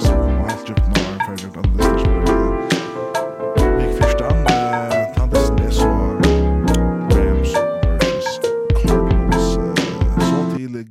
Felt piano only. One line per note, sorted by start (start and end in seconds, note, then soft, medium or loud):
0.02 1.15 A#3 medium
0.02 1.16 C4 medium
0.02 1.17 D4 medium
0.06 1.17 E4 medium
0.06 1.18 G4 medium
1.79 2.17 A3 medium
1.79 2.18 C4 medium
1.79 2.18 E4 medium
1.83 2.19 F4 medium
1.83 2.20 G4 loud
2.23 2.80 A3 medium
2.23 2.81 C4 medium
2.23 2.81 E4 medium
2.27 2.82 F4 medium
2.27 2.83 G4 medium
2.96 3.13 A4 medium
2.96 3.13 C5 medium
3.14 3.38 C5 medium
3.14 3.38 E5 medium
3.40 3.82 A4 medium
3.40 3.81 C5 medium
3.55 4.68 A3 medium
3.55 4.69 B3 medium
3.55 4.70 D4 medium
3.60 4.71 E4 medium
3.60 4.71 F#4 loud
5.32 5.70 A3 medium
5.32 5.71 B3 medium
5.32 5.71 C#4 medium
5.36 5.72 E4 medium
5.36 5.73 G#4 medium
5.75 6.21 A3 medium
5.75 6.20 B3 medium
5.75 6.21 C#4 medium
5.80 6.23 E4 medium
5.80 6.24 G#5 medium
6.19 6.58 F3 medium
6.19 6.59 B3 medium
6.19 6.59 C#4 medium
6.24 6.60 D#4 medium
6.24 6.61 G#4 medium
6.64 6.95 F3 medium
6.64 6.96 B3 medium
6.64 6.97 C#4 medium
6.68 6.97 D#4 medium
6.68 6.98 A#4 medium
7.08 8.21 E3 medium
7.08 8.22 A#3 medium
7.08 8.22 C4 medium
7.13 8.23 D4 medium
7.13 8.24 G4 medium
8.84 9.22 F3 medium
8.84 9.23 A3 medium
8.84 9.24 C4 medium
8.89 9.25 E4 medium
8.89 9.26 G4 medium
9.29 9.86 F3 medium
9.29 9.87 A3 medium
9.29 9.87 C4 medium
9.33 9.88 E4 medium
9.33 9.89 A4 medium
10.17 10.48 F3 medium
10.17 10.49 A3 medium
10.17 10.50 C4 medium
10.22 10.50 E4 medium
10.22 10.51 A4 medium